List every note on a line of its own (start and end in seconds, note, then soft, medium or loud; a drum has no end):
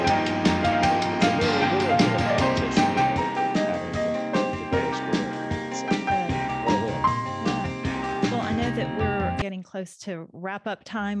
0.00 2.34 F4 medium
0.04 0.19 G1 loud
0.04 0.44 G2 loud
0.04 1.41 D#5 medium
0.04 0.41 G5 medium
0.04 2.37 G5 medium
0.04 kick loud
0.04 ride loud
0.09 0.45 D#3 loud
0.09 0.45 F3 loud
0.09 0.46 A#3 medium
0.09 0.46 D#4 loud
0.09 0.47 G4 loud
0.26 0.39 G1 medium
0.26 ride medium
0.45 0.58 F2 medium
0.45 0.62 G2 medium
0.45 0.63 D#3 medium
0.45 0.64 F3 medium
0.45 0.65 A#3 medium
0.45 0.64 D#4 loud
0.45 0.66 G4 medium
0.45 snare loud
0.45 ride loud
0.45 tambourine medium
0.63 0.77 G1 medium
0.63 0.81 G2 medium
0.63 0.82 D#3 medium
0.63 0.81 F3 medium
0.63 0.83 A#3 medium
0.63 0.82 D#4 medium
0.63 0.83 G4 medium
0.63 0.71 F5 medium
0.63 kick medium
0.63 ride medium
0.63 tambourine medium
0.72 0.83 F5 medium
0.82 0.97 G1 medium
0.82 1.20 G2 medium
0.82 1.21 D#3 medium
0.82 1.22 F3 medium
0.82 1.22 A#3 medium
0.82 1.22 D#4 loud
0.82 1.23 G4 loud
0.82 1.19 G5 medium
0.82 kick loud
0.82 ride loud
0.82 tambourine medium
1.02 1.17 G1 medium
1.02 ride medium
1.02 tambourine soft
1.21 1.34 G1 medium
1.21 1.40 G2 medium
1.21 1.40 D#3 medium
1.21 1.41 F3 medium
1.21 1.43 A#3 medium
1.21 1.41 D#4 medium
1.21 1.43 G4 medium
1.21 1.62 F5 medium
1.21 snare loud
1.21 ride loud
1.21 tambourine medium
1.41 1.54 G1 medium
1.41 1.59 G2 loud
1.41 1.60 D3 loud
1.41 1.61 F3 loud
1.41 1.60 A#3 medium
1.41 1.61 D4 loud
1.41 1.61 G4 loud
1.41 2.38 A#4 medium
1.41 kick medium
1.41 tambourine medium
1.41 crash loud
1.60 1.73 G1 loud
1.60 1.99 G2 medium
1.60 1.99 D3 medium
1.60 2.00 F3 medium
1.60 2.01 A#3 medium
1.60 2.01 D4 loud
1.60 2.01 G4 loud
1.60 1.91 G5 medium
1.79 1.92 G1 loud
1.79 ride medium
1.79 tambourine medium
1.89 2.27 F5 medium
1.99 2.25 A#1 medium
1.99 2.18 G2 medium
1.99 2.19 D3 medium
1.99 2.19 F3 medium
1.99 2.19 A#3 medium
1.99 2.20 D4 medium
1.99 2.20 G4 loud
1.99 snare loud
1.99 ride loud
1.99 tambourine medium
2.18 2.37 G2 medium
2.18 2.38 D3 medium
2.18 2.38 F3 medium
2.18 2.38 A#3 medium
2.18 2.38 D4 medium
2.18 2.39 G4 medium
2.18 kick medium
2.18 ride medium
2.18 tambourine medium
2.25 2.28 D#5 medium
2.30 2.39 D5 medium
2.38 2.51 C2 medium
2.38 2.76 C3 loud
2.38 2.77 D#3 medium
2.38 2.76 G3 medium
2.38 2.77 A#3 loud
2.38 2.78 C4 medium
2.38 2.78 D#4 medium
2.38 3.16 D#4 medium
2.38 2.78 G4 loud
2.38 3.16 C5 medium
2.38 2.94 C5 medium
2.38 3.16 A#5 medium
2.38 kick loud
2.38 ride medium
2.38 tambourine medium
2.57 2.70 C2 medium
2.57 kick medium
2.57 ride medium
2.76 2.90 G1 loud
2.76 2.96 C3 medium
2.76 2.97 D#3 loud
2.76 2.96 G3 medium
2.76 2.97 A#3 medium
2.76 2.98 C4 medium
2.76 2.97 D#4 medium
2.76 2.97 G4 medium
2.76 2.95 G5 medium
2.76 snare loud
2.76 ride medium
2.76 tambourine medium
2.96 3.10 C2 medium
2.96 3.15 C3 medium
2.96 3.15 D#3 medium
2.96 3.15 G3 medium
2.96 3.16 A#3 medium
2.96 3.16 C4 medium
2.96 3.16 D#4 medium
2.96 3.16 G4 loud
2.96 3.17 G5 medium
2.96 snare medium
2.96 tambourine medium
3.16 4.73 C3 medium
3.16 4.73 G3 medium
3.16 4.75 A#3 medium
3.16 4.75 D#4 medium
3.16 3.35 A#5 medium
3.16 kick medium
3.16 open hi-hat medium
3.35 4.34 G4 medium
3.35 3.56 G5 medium
3.35 open hi-hat soft
3.55 3.94 A#3 medium
3.55 3.91 D#5 medium
3.55 snare loud
3.55 open hi-hat medium
3.74 4.72 D#3 medium
3.74 open hi-hat soft
3.93 5.10 A#3 medium
3.93 4.31 D#5 medium
3.93 kick medium
3.93 open hi-hat medium
4.14 4.53 C4 medium
4.14 open hi-hat soft
4.33 4.92 G4 medium
4.33 4.73 C5 medium
4.33 snare loud
4.33 open hi-hat medium
4.53 5.53 C4 medium
4.53 kick medium
4.53 open hi-hat soft
4.73 6.30 C3 medium
4.73 6.29 G3 medium
4.73 6.31 A#3 medium
4.73 6.33 D#4 medium
4.73 5.85 A#4 medium
4.73 kick loud
4.73 open hi-hat medium
4.93 5.90 G4 medium
4.93 open hi-hat soft
5.11 5.50 A#3 medium
5.11 snare loud
5.11 open hi-hat medium
5.31 6.28 D#3 medium
5.31 open hi-hat soft
5.50 6.68 A#3 medium
5.50 kick loud
5.50 open hi-hat medium
5.71 6.11 C4 medium
5.71 open hi-hat soft
5.88 6.49 G4 medium
5.88 6.06 G5 medium
5.88 snare loud
5.88 open hi-hat medium
6.07 6.44 G5 loud
6.07 kick medium
6.07 open hi-hat soft
6.12 7.10 C4 medium
6.29 6.41 C2 medium
6.29 7.84 C3 medium
6.29 7.85 G3 medium
6.29 7.86 A#3 medium
6.29 7.87 D#4 medium
6.29 kick loud
6.29 open hi-hat medium
6.47 6.60 C2 medium
6.47 7.45 G4 medium
6.47 open hi-hat soft
6.67 6.80 G2 medium
6.67 7.07 A#3 medium
6.67 7.07 A#5 medium
6.67 snare loud
6.67 open hi-hat medium
6.87 6.99 C2 medium
6.87 7.85 D#3 medium
6.87 open hi-hat soft
7.04 7.19 A#2 medium
7.04 8.04 A#3 medium
7.04 8.96 C6 medium
7.04 kick medium
7.04 open hi-hat medium
7.26 7.39 G1 medium
7.26 7.63 C4 medium
7.26 open hi-hat soft
7.45 7.70 C2 medium
7.45 8.02 G4 medium
7.45 snare loud
7.45 open hi-hat medium
7.64 8.62 C4 medium
7.64 kick medium
7.64 open hi-hat soft
7.84 8.09 C2 medium
7.84 8.81 C3 medium
7.84 9.39 G3 medium
7.84 9.40 A#3 medium
7.84 9.40 D#4 medium
7.84 kick medium
7.84 open hi-hat medium
8.03 8.99 G4 medium
8.03 open hi-hat soft
8.22 8.35 A#1 medium
8.22 8.61 A#3 medium
8.22 snare loud
8.22 open hi-hat medium
8.41 8.54 G1 medium
8.41 9.38 D#3 medium
8.41 open hi-hat soft
8.52 kick medium
8.61 8.86 C2 medium
8.61 9.38 A#3 medium
8.61 kick medium
8.61 snare soft
8.80 9.19 C4 medium
8.80 high tom medium
8.99 9.12 C2 medium
8.99 9.39 G4 medium
8.99 mid tom medium
9.19 9.32 F2 medium
9.19 9.38 C4 medium
9.19 floor tom medium
9.38 9.42 C3 medium
9.38 crash medium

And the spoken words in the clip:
Uh, and there's, there's a little little hint of competition in there of, of having the, the, the better score every week. So good. Want to win. Yeah. Well, I know that we're getting close to wrap up time.